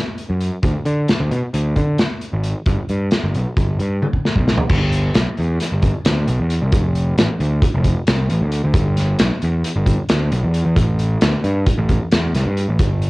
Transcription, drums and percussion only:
0.18 closed hi-hat
0.41 closed hi-hat
0.63 kick, closed hi-hat
0.85 closed hi-hat
1.08 snare, closed hi-hat
1.31 closed hi-hat
1.54 closed hi-hat
1.76 kick, closed hi-hat
1.98 snare, closed hi-hat
2.21 closed hi-hat
2.43 closed hi-hat
2.66 kick, closed hi-hat
2.89 closed hi-hat
3.11 snare, closed hi-hat
3.35 closed hi-hat
3.57 kick, closed hi-hat
3.79 closed hi-hat
4.02 high tom
4.13 kick
4.25 snare
4.36 kick
4.48 snare
4.58 floor tom
4.69 kick, crash
4.92 closed hi-hat
5.14 snare, closed hi-hat
5.37 closed hi-hat
5.60 snare, closed hi-hat
5.82 kick, closed hi-hat
6.05 snare, closed hi-hat
6.28 closed hi-hat
6.50 closed hi-hat
6.72 kick, closed hi-hat
6.95 closed hi-hat
7.18 snare, closed hi-hat
7.40 closed hi-hat
7.62 kick, closed hi-hat
7.84 kick, closed hi-hat
8.07 snare, closed hi-hat
8.30 closed hi-hat
8.52 closed hi-hat
8.74 kick, closed hi-hat
8.97 snare, closed hi-hat
9.19 snare, closed hi-hat
9.42 closed hi-hat
9.64 closed hi-hat
9.86 kick, closed hi-hat
10.09 snare, closed hi-hat
10.32 closed hi-hat
10.54 closed hi-hat
10.77 kick, closed hi-hat
10.99 closed hi-hat
11.21 snare, closed hi-hat
11.44 closed hi-hat
11.66 kick, closed hi-hat
11.89 kick, closed hi-hat
12.11 snare, closed hi-hat
12.34 snare, closed hi-hat
12.57 closed hi-hat
12.79 kick, closed hi-hat
13.02 closed hi-hat

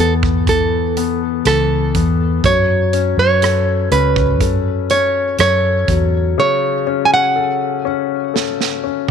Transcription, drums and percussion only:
0.23 kick, cross-stick
0.47 kick, closed hi-hat
0.97 closed hi-hat
1.45 cross-stick, closed hi-hat
1.95 kick, closed hi-hat
2.44 kick, closed hi-hat
2.93 closed hi-hat
3.42 cross-stick, closed hi-hat
3.92 closed hi-hat
4.16 kick, cross-stick
4.41 kick, closed hi-hat
4.90 closed hi-hat
5.39 cross-stick, closed hi-hat
5.88 kick, closed hi-hat
8.36 snare
8.61 snare

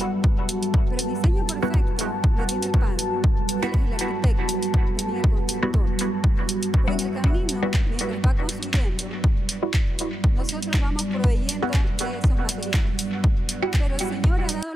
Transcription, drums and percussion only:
0.24 kick
0.49 closed hi-hat
0.63 closed hi-hat
0.74 kick
0.99 closed hi-hat
1.24 kick
1.49 closed hi-hat
1.74 kick
1.99 closed hi-hat
2.24 kick
2.49 closed hi-hat
2.62 closed hi-hat
2.74 kick
2.99 closed hi-hat
3.24 kick
3.49 closed hi-hat
3.74 kick
3.99 closed hi-hat
4.24 kick
4.49 closed hi-hat
4.62 closed hi-hat
4.74 kick
4.99 closed hi-hat
5.24 kick
5.49 closed hi-hat
5.74 kick
5.99 closed hi-hat
6.24 kick
6.49 closed hi-hat
6.63 closed hi-hat
6.74 kick
6.99 closed hi-hat
7.24 kick
7.49 closed hi-hat
7.74 kick, clap
7.99 closed hi-hat
8.24 kick
8.49 closed hi-hat
8.63 closed hi-hat
8.74 kick, clap
8.99 closed hi-hat
9.24 kick
9.49 closed hi-hat
9.74 kick, clap
9.99 closed hi-hat
10.24 kick
10.49 closed hi-hat
10.62 closed hi-hat
10.74 kick, clap
10.99 closed hi-hat
11.24 kick
11.49 closed hi-hat
11.74 kick, clap
11.99 closed hi-hat
12.24 kick
12.49 closed hi-hat
12.63 closed hi-hat
12.74 kick, clap
12.99 closed hi-hat
13.24 kick
13.49 closed hi-hat
13.74 kick, clap
13.99 closed hi-hat
14.24 kick
14.49 closed hi-hat

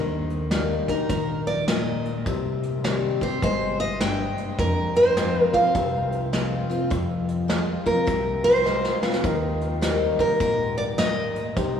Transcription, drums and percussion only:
0.30 closed hi-hat
0.51 snare, closed hi-hat
0.88 kick, closed hi-hat
1.09 kick, closed hi-hat
1.47 closed hi-hat
1.68 snare, closed hi-hat
2.05 closed hi-hat
2.26 kick, closed hi-hat
2.63 closed hi-hat
2.84 snare, closed hi-hat
3.21 kick, closed hi-hat
3.42 kick, closed hi-hat
3.79 closed hi-hat
4.00 snare, closed hi-hat
4.38 closed hi-hat
4.58 kick, closed hi-hat
4.95 closed hi-hat
5.17 snare, closed hi-hat
5.53 kick, closed hi-hat
5.75 kick, closed hi-hat
6.12 closed hi-hat
6.33 snare, closed hi-hat
6.70 closed hi-hat
6.91 kick, closed hi-hat
7.28 closed hi-hat
7.50 snare, closed hi-hat
7.86 kick, closed hi-hat
8.07 kick, closed hi-hat
8.45 closed hi-hat
8.66 snare
8.84 snare
9.03 snare
9.14 snare
9.24 kick, closed hi-hat
9.61 closed hi-hat
9.82 snare, closed hi-hat
10.19 kick, closed hi-hat
10.40 kick, closed hi-hat
10.77 closed hi-hat
10.98 snare, closed hi-hat
11.36 closed hi-hat
11.57 kick, closed hi-hat

